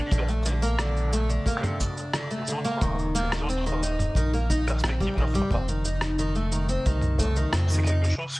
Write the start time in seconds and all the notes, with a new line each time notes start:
0.11 A#1 D3, kick, shaker
0.28 A3, shaker
0.45 D3, shaker
0.62 A#3, shaker
0.79 D3, cross-stick, shaker
0.96 shaker
1.13 A3, shaker
1.29 D3, shaker
1.46 A#3, kick, shaker
1.63 D3, mid tom, shaker
1.80 D4, kick, shaker
1.97 shaker
2.13 D3, cross-stick, shaker
2.31 A3, shaker
2.47 D3, shaker
2.64 A#3, shaker
2.81 D#1 D#3, kick, shaker
2.99 shaker
3.15 A#3, shaker
3.32 D#3, cross-stick, shaker
3.49 C4, shaker
3.66 D#3, shaker
3.83 D#4, shaker
3.99 mid tom, shaker
4.15 A#1 D#3, kick, shaker
4.33 A#3, shaker
4.50 D#4, kick, shaker
4.67 D#3, shaker
4.84 A#1 C4, cross-stick, shaker
5.00 G3, kick, shaker
5.17 A#1 D#3, kick
5.34 G3, mid tom, shaker
5.51 F1 C4, kick
5.68 D#3, shaker
5.85 D#4, shaker
6.01 cross-stick, shaker
6.19 D#3, shaker
6.35 A3, shaker
6.52 D#3, shaker
6.69 C4, shaker
6.86 C2 D#3, kick, shaker
7.01 mid tom, shaker
7.18 A3, kick, shaker
7.36 D#3, shaker
7.53 F2 C4, cross-stick, shaker
7.70 D#3, shaker
7.87 D#4, shaker
8.04 shaker